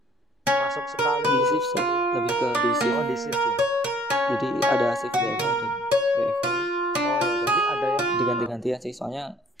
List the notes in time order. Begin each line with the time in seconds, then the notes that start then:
0.47 C#4
0.99 A#4
1.25 B4
1.77 F4
2.29 A#4
2.55 D4
2.81 A#3
3.33 A#4
3.59 C#5
3.84 A#4
4.10 C#4
4.62 C#4
5.14 F#4
5.39 A#4
5.92 C#5
6.43 F4
6.95 D4
7.21 F4
7.47 G#4
7.99 F4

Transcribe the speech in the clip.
masuk sekali di shift sekali sih. lebih ke di shift oh di shift ya jadi ada shift WFH hmm. dan WFO oh ya tadi ada yang diganti-gantian uh, sih soalnya